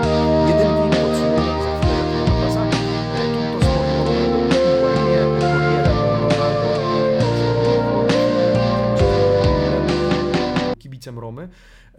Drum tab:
RD |x-x-x-x-x-x-x-x-|x-x-x-x-x-x-x-x-|x-x-x-x-x-x-x-x-|
TB |----x-------x---|----x-------x---|----x-----------|
SD |----o-------o---|----o-------o---|----o-------oooo|
BD |--------o-o-----|o---------o-----|--------o-o-----|